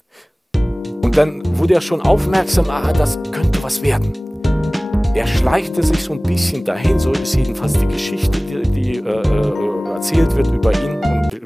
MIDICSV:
0, 0, Header, 1, 5, 480
1, 0, Start_track
1, 0, Key_signature, -2, "major"
1, 0, Tempo, 600000
1, 436, Time_signature, 4, 2, 24, 8
1, 9038, End_track
2, 0, Start_track
2, 0, Title_t, "Grand piano"
2, 0, Program_c, 0, 0
2, 8585, Note_on_c, 0, 74, 84
2, 8813, Note_off_c, 0, 74, 0
2, 8820, Note_on_c, 0, 77, 94
2, 9038, Note_off_c, 0, 77, 0
2, 9038, End_track
3, 0, Start_track
3, 0, Title_t, "Tine electric piano"
3, 0, Program_c, 1, 4
3, 436, Note_on_c, 1, 55, 77
3, 440, Note_on_c, 1, 62, 75
3, 441, Note_on_c, 1, 65, 77
3, 446, Note_on_c, 1, 70, 82
3, 598, Control_c, 1, 64, 127
3, 1173, Note_off_c, 1, 55, 0
3, 1175, Note_off_c, 1, 62, 0
3, 1175, Note_off_c, 1, 65, 0
3, 1178, Note_off_c, 1, 70, 0
3, 1631, Note_on_c, 1, 55, 82
3, 1637, Note_on_c, 1, 62, 71
3, 1640, Note_on_c, 1, 65, 71
3, 1643, Note_on_c, 1, 70, 84
3, 1879, Note_off_c, 1, 70, 0
3, 2036, Note_on_c, 1, 72, 60
3, 2040, Note_on_c, 1, 67, 50
3, 2116, Note_off_c, 1, 72, 0
3, 2118, Note_off_c, 1, 67, 0
3, 2123, Note_on_c, 1, 74, 62
3, 2127, Note_on_c, 1, 69, 58
3, 2202, Note_off_c, 1, 55, 0
3, 2205, Note_off_c, 1, 62, 0
3, 2207, Note_off_c, 1, 65, 0
3, 2264, Note_off_c, 1, 74, 0
3, 2266, Note_off_c, 1, 69, 0
3, 2274, Note_on_c, 1, 77, 68
3, 2279, Note_on_c, 1, 72, 53
3, 2358, Note_on_c, 1, 56, 82
3, 2362, Note_on_c, 1, 60, 73
3, 2366, Control_c, 1, 64, 0
3, 2366, Note_on_c, 1, 67, 73
3, 2366, Note_on_c, 1, 70, 90
3, 2499, Note_off_c, 1, 77, 0
3, 2501, Note_off_c, 1, 72, 0
3, 2526, Control_c, 1, 64, 127
3, 3094, Note_off_c, 1, 56, 0
3, 3096, Note_off_c, 1, 60, 0
3, 3098, Note_off_c, 1, 67, 0
3, 3098, Note_off_c, 1, 70, 0
3, 3554, Note_on_c, 1, 56, 81
3, 3558, Note_on_c, 1, 60, 67
3, 3564, Note_on_c, 1, 55, 73
3, 3566, Note_on_c, 1, 70, 90
3, 3801, Note_on_c, 1, 80, 70
3, 4022, Note_off_c, 1, 80, 0
3, 4041, Note_on_c, 1, 77, 63
3, 4124, Note_off_c, 1, 56, 0
3, 4126, Note_off_c, 1, 60, 0
3, 4128, Note_off_c, 1, 55, 0
3, 4130, Note_off_c, 1, 70, 0
3, 4262, Note_off_c, 1, 77, 0
3, 4281, Note_on_c, 1, 53, 67
3, 4283, Note_on_c, 1, 63, 72
3, 4286, Control_c, 1, 64, 0
3, 4286, Note_on_c, 1, 65, 71
3, 4290, Note_on_c, 1, 72, 88
3, 4333, Note_on_c, 1, 55, 79
3, 4344, Note_off_c, 1, 53, 0
3, 4412, Control_c, 1, 64, 127
3, 5017, Note_off_c, 1, 63, 0
3, 5018, Note_off_c, 1, 65, 0
3, 5020, Note_off_c, 1, 72, 0
3, 5041, Note_off_c, 1, 55, 0
3, 5477, Note_on_c, 1, 55, 76
3, 5479, Note_on_c, 1, 63, 75
3, 5483, Note_on_c, 1, 65, 79
3, 5486, Note_on_c, 1, 72, 89
3, 6045, Note_off_c, 1, 55, 0
3, 6046, Note_off_c, 1, 63, 0
3, 6048, Note_off_c, 1, 65, 0
3, 6050, Note_off_c, 1, 72, 0
3, 6195, Note_on_c, 1, 55, 81
3, 6197, Note_on_c, 1, 62, 76
3, 6201, Note_on_c, 1, 65, 72
3, 6204, Note_on_c, 1, 70, 90
3, 6205, Control_c, 1, 64, 0
3, 6333, Control_c, 1, 64, 127
3, 6932, Note_off_c, 1, 55, 0
3, 6933, Note_off_c, 1, 62, 0
3, 6935, Note_off_c, 1, 65, 0
3, 6937, Note_off_c, 1, 70, 0
3, 7393, Note_on_c, 1, 55, 81
3, 7398, Note_on_c, 1, 62, 78
3, 7401, Note_on_c, 1, 65, 68
3, 7401, Note_on_c, 1, 84, 62
3, 7403, Note_on_c, 1, 72, 86
3, 7622, Note_off_c, 1, 84, 0
3, 7644, Note_on_c, 1, 82, 64
3, 7863, Note_off_c, 1, 82, 0
3, 7885, Note_on_c, 1, 77, 60
3, 7963, Note_off_c, 1, 55, 0
3, 7966, Note_off_c, 1, 62, 0
3, 7967, Note_off_c, 1, 65, 0
3, 7968, Note_off_c, 1, 72, 0
3, 8104, Note_off_c, 1, 77, 0
3, 8119, Note_on_c, 1, 55, 86
3, 8124, Note_on_c, 1, 62, 76
3, 8125, Control_c, 1, 64, 0
3, 8126, Note_on_c, 1, 65, 80
3, 8131, Note_on_c, 1, 70, 98
3, 8269, Control_c, 1, 64, 127
3, 8855, Note_off_c, 1, 55, 0
3, 8857, Note_off_c, 1, 62, 0
3, 8858, Note_off_c, 1, 65, 0
3, 8860, Note_off_c, 1, 70, 0
3, 9038, End_track
4, 0, Start_track
4, 0, Title_t, "Analog synth bass"
4, 0, Program_c, 2, 38
4, 437, Note_on_c, 2, 34, 108
4, 565, Note_off_c, 2, 34, 0
4, 676, Note_on_c, 2, 46, 49
4, 737, Note_off_c, 2, 46, 0
4, 825, Note_on_c, 2, 46, 90
4, 901, Note_off_c, 2, 46, 0
4, 1158, Note_on_c, 2, 41, 83
4, 1361, Note_off_c, 2, 41, 0
4, 1638, Note_on_c, 2, 38, 87
4, 1841, Note_off_c, 2, 38, 0
4, 1876, Note_on_c, 2, 34, 48
4, 1937, Note_off_c, 2, 34, 0
4, 2029, Note_on_c, 2, 34, 85
4, 2103, Note_off_c, 2, 34, 0
4, 2269, Note_on_c, 2, 39, 85
4, 2343, Note_off_c, 2, 39, 0
4, 2356, Note_on_c, 2, 32, 110
4, 2485, Note_off_c, 2, 32, 0
4, 2598, Note_on_c, 2, 44, 53
4, 2658, Note_off_c, 2, 44, 0
4, 2746, Note_on_c, 2, 44, 80
4, 2822, Note_off_c, 2, 44, 0
4, 3077, Note_on_c, 2, 32, 92
4, 3280, Note_off_c, 2, 32, 0
4, 3470, Note_on_c, 2, 39, 46
4, 3504, Note_off_c, 2, 39, 0
4, 3558, Note_on_c, 2, 39, 84
4, 3761, Note_off_c, 2, 39, 0
4, 3948, Note_on_c, 2, 44, 105
4, 4023, Note_off_c, 2, 44, 0
4, 4190, Note_on_c, 2, 34, 84
4, 4264, Note_off_c, 2, 34, 0
4, 4277, Note_on_c, 2, 39, 104
4, 4405, Note_off_c, 2, 39, 0
4, 4518, Note_on_c, 2, 51, 49
4, 4578, Note_off_c, 2, 51, 0
4, 4665, Note_on_c, 2, 51, 92
4, 4741, Note_off_c, 2, 51, 0
4, 4995, Note_on_c, 2, 41, 102
4, 5199, Note_off_c, 2, 41, 0
4, 5479, Note_on_c, 2, 39, 89
4, 5681, Note_off_c, 2, 39, 0
4, 5715, Note_on_c, 2, 36, 46
4, 5776, Note_off_c, 2, 36, 0
4, 5869, Note_on_c, 2, 36, 87
4, 5943, Note_off_c, 2, 36, 0
4, 6108, Note_on_c, 2, 38, 94
4, 6183, Note_off_c, 2, 38, 0
4, 6196, Note_on_c, 2, 31, 121
4, 6325, Note_off_c, 2, 31, 0
4, 6438, Note_on_c, 2, 43, 53
4, 6498, Note_off_c, 2, 43, 0
4, 6585, Note_on_c, 2, 43, 97
4, 6661, Note_off_c, 2, 43, 0
4, 6914, Note_on_c, 2, 31, 96
4, 7119, Note_off_c, 2, 31, 0
4, 7306, Note_on_c, 2, 38, 48
4, 7342, Note_off_c, 2, 38, 0
4, 7397, Note_on_c, 2, 38, 89
4, 7601, Note_off_c, 2, 38, 0
4, 8117, Note_on_c, 2, 34, 108
4, 8449, Note_off_c, 2, 34, 0
4, 8838, Note_on_c, 2, 38, 102
4, 9038, Note_off_c, 2, 38, 0
4, 9038, End_track
5, 0, Start_track
5, 0, Title_t, "Drums"
5, 435, Note_on_c, 9, 36, 115
5, 435, Note_on_c, 9, 42, 68
5, 515, Note_off_c, 9, 36, 0
5, 515, Note_off_c, 9, 42, 0
5, 677, Note_on_c, 9, 42, 77
5, 757, Note_off_c, 9, 42, 0
5, 825, Note_on_c, 9, 36, 90
5, 826, Note_on_c, 9, 42, 55
5, 905, Note_off_c, 9, 36, 0
5, 906, Note_off_c, 9, 42, 0
5, 908, Note_on_c, 9, 39, 84
5, 911, Note_on_c, 9, 38, 97
5, 913, Note_on_c, 9, 42, 82
5, 988, Note_off_c, 9, 39, 0
5, 991, Note_off_c, 9, 38, 0
5, 993, Note_off_c, 9, 42, 0
5, 1156, Note_on_c, 9, 42, 64
5, 1236, Note_off_c, 9, 42, 0
5, 1310, Note_on_c, 9, 42, 52
5, 1390, Note_off_c, 9, 42, 0
5, 1398, Note_on_c, 9, 42, 65
5, 1478, Note_off_c, 9, 42, 0
5, 1636, Note_on_c, 9, 42, 74
5, 1637, Note_on_c, 9, 36, 87
5, 1716, Note_off_c, 9, 42, 0
5, 1717, Note_off_c, 9, 36, 0
5, 1789, Note_on_c, 9, 42, 56
5, 1869, Note_off_c, 9, 42, 0
5, 1876, Note_on_c, 9, 39, 89
5, 1877, Note_on_c, 9, 42, 72
5, 1878, Note_on_c, 9, 38, 101
5, 1956, Note_off_c, 9, 39, 0
5, 1957, Note_off_c, 9, 42, 0
5, 1958, Note_off_c, 9, 38, 0
5, 2029, Note_on_c, 9, 36, 95
5, 2109, Note_off_c, 9, 36, 0
5, 2118, Note_on_c, 9, 42, 81
5, 2198, Note_off_c, 9, 42, 0
5, 2272, Note_on_c, 9, 42, 46
5, 2352, Note_off_c, 9, 42, 0
5, 2356, Note_on_c, 9, 36, 118
5, 2359, Note_on_c, 9, 42, 61
5, 2436, Note_off_c, 9, 36, 0
5, 2439, Note_off_c, 9, 42, 0
5, 2597, Note_on_c, 9, 42, 78
5, 2677, Note_off_c, 9, 42, 0
5, 2746, Note_on_c, 9, 36, 96
5, 2749, Note_on_c, 9, 42, 57
5, 2826, Note_off_c, 9, 36, 0
5, 2829, Note_off_c, 9, 42, 0
5, 2832, Note_on_c, 9, 39, 80
5, 2834, Note_on_c, 9, 38, 108
5, 2836, Note_on_c, 9, 42, 81
5, 2912, Note_off_c, 9, 39, 0
5, 2914, Note_off_c, 9, 38, 0
5, 2916, Note_off_c, 9, 42, 0
5, 3077, Note_on_c, 9, 42, 63
5, 3157, Note_off_c, 9, 42, 0
5, 3229, Note_on_c, 9, 42, 48
5, 3309, Note_off_c, 9, 42, 0
5, 3315, Note_on_c, 9, 42, 70
5, 3395, Note_off_c, 9, 42, 0
5, 3555, Note_on_c, 9, 42, 76
5, 3556, Note_on_c, 9, 36, 92
5, 3635, Note_off_c, 9, 42, 0
5, 3636, Note_off_c, 9, 36, 0
5, 3708, Note_on_c, 9, 42, 58
5, 3788, Note_off_c, 9, 42, 0
5, 3792, Note_on_c, 9, 39, 82
5, 3793, Note_on_c, 9, 42, 71
5, 3794, Note_on_c, 9, 38, 98
5, 3872, Note_off_c, 9, 39, 0
5, 3873, Note_off_c, 9, 42, 0
5, 3874, Note_off_c, 9, 38, 0
5, 3947, Note_on_c, 9, 36, 94
5, 4027, Note_off_c, 9, 36, 0
5, 4032, Note_on_c, 9, 42, 86
5, 4036, Note_on_c, 9, 36, 94
5, 4112, Note_off_c, 9, 42, 0
5, 4116, Note_off_c, 9, 36, 0
5, 4187, Note_on_c, 9, 42, 48
5, 4267, Note_off_c, 9, 42, 0
5, 4274, Note_on_c, 9, 42, 67
5, 4275, Note_on_c, 9, 36, 117
5, 4354, Note_off_c, 9, 42, 0
5, 4355, Note_off_c, 9, 36, 0
5, 4517, Note_on_c, 9, 42, 77
5, 4597, Note_off_c, 9, 42, 0
5, 4665, Note_on_c, 9, 36, 93
5, 4668, Note_on_c, 9, 42, 57
5, 4745, Note_off_c, 9, 36, 0
5, 4748, Note_off_c, 9, 42, 0
5, 4752, Note_on_c, 9, 39, 84
5, 4754, Note_on_c, 9, 38, 104
5, 4756, Note_on_c, 9, 42, 86
5, 4832, Note_off_c, 9, 39, 0
5, 4834, Note_off_c, 9, 38, 0
5, 4836, Note_off_c, 9, 42, 0
5, 4998, Note_on_c, 9, 42, 68
5, 5078, Note_off_c, 9, 42, 0
5, 5149, Note_on_c, 9, 42, 51
5, 5229, Note_off_c, 9, 42, 0
5, 5235, Note_on_c, 9, 42, 72
5, 5315, Note_off_c, 9, 42, 0
5, 5475, Note_on_c, 9, 42, 74
5, 5476, Note_on_c, 9, 36, 96
5, 5555, Note_off_c, 9, 42, 0
5, 5556, Note_off_c, 9, 36, 0
5, 5629, Note_on_c, 9, 42, 60
5, 5709, Note_off_c, 9, 42, 0
5, 5716, Note_on_c, 9, 39, 82
5, 5717, Note_on_c, 9, 42, 72
5, 5718, Note_on_c, 9, 38, 97
5, 5796, Note_off_c, 9, 39, 0
5, 5797, Note_off_c, 9, 42, 0
5, 5798, Note_off_c, 9, 38, 0
5, 5868, Note_on_c, 9, 36, 96
5, 5948, Note_off_c, 9, 36, 0
5, 5956, Note_on_c, 9, 42, 81
5, 6036, Note_off_c, 9, 42, 0
5, 6109, Note_on_c, 9, 42, 45
5, 6189, Note_off_c, 9, 42, 0
5, 6195, Note_on_c, 9, 36, 118
5, 6196, Note_on_c, 9, 42, 67
5, 6275, Note_off_c, 9, 36, 0
5, 6276, Note_off_c, 9, 42, 0
5, 6343, Note_on_c, 9, 38, 64
5, 6423, Note_off_c, 9, 38, 0
5, 6435, Note_on_c, 9, 42, 78
5, 6515, Note_off_c, 9, 42, 0
5, 6584, Note_on_c, 9, 36, 92
5, 6584, Note_on_c, 9, 42, 59
5, 6664, Note_off_c, 9, 36, 0
5, 6664, Note_off_c, 9, 42, 0
5, 6670, Note_on_c, 9, 39, 83
5, 6672, Note_on_c, 9, 38, 99
5, 6674, Note_on_c, 9, 42, 79
5, 6750, Note_off_c, 9, 39, 0
5, 6752, Note_off_c, 9, 38, 0
5, 6754, Note_off_c, 9, 42, 0
5, 6914, Note_on_c, 9, 36, 80
5, 6916, Note_on_c, 9, 42, 60
5, 6994, Note_off_c, 9, 36, 0
5, 6996, Note_off_c, 9, 42, 0
5, 7068, Note_on_c, 9, 42, 51
5, 7148, Note_off_c, 9, 42, 0
5, 7153, Note_on_c, 9, 42, 68
5, 7233, Note_off_c, 9, 42, 0
5, 7393, Note_on_c, 9, 42, 74
5, 7396, Note_on_c, 9, 36, 96
5, 7473, Note_off_c, 9, 42, 0
5, 7476, Note_off_c, 9, 36, 0
5, 7546, Note_on_c, 9, 42, 60
5, 7626, Note_off_c, 9, 42, 0
5, 8114, Note_on_c, 9, 42, 68
5, 8115, Note_on_c, 9, 36, 112
5, 8194, Note_off_c, 9, 42, 0
5, 8195, Note_off_c, 9, 36, 0
5, 8356, Note_on_c, 9, 42, 78
5, 8436, Note_off_c, 9, 42, 0
5, 8505, Note_on_c, 9, 36, 98
5, 8507, Note_on_c, 9, 42, 59
5, 8585, Note_off_c, 9, 36, 0
5, 8587, Note_off_c, 9, 42, 0
5, 8592, Note_on_c, 9, 39, 83
5, 8594, Note_on_c, 9, 38, 109
5, 8596, Note_on_c, 9, 42, 90
5, 8672, Note_off_c, 9, 39, 0
5, 8674, Note_off_c, 9, 38, 0
5, 8676, Note_off_c, 9, 42, 0
5, 8837, Note_on_c, 9, 42, 66
5, 8917, Note_off_c, 9, 42, 0
5, 8988, Note_on_c, 9, 42, 48
5, 9038, Note_off_c, 9, 42, 0
5, 9038, End_track
0, 0, End_of_file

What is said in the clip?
Und dann wurde er schon aufmerksam, ah, das könnte was werden. Er schleichte sich so ein bisschen dahin, so ist jedenfalls die Geschichte, die, die äh, äh, erzählt wird über ihn und